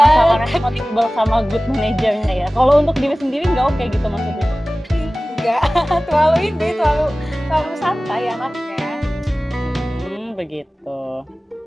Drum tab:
CC |--------------|--------------|x-------------|
RD |xxxxxxxxxxxxxx|xxxxxxxxxxxxxx|--------------|
HH |--------------|--------------|xxxxxxxxxxxxxx|
SD |--o---ooo--oo-|-o--o--oo--oo-|-----o--ooo-o-|
BD |o----o---o----|ooo-o-o--o----|o--------oo---|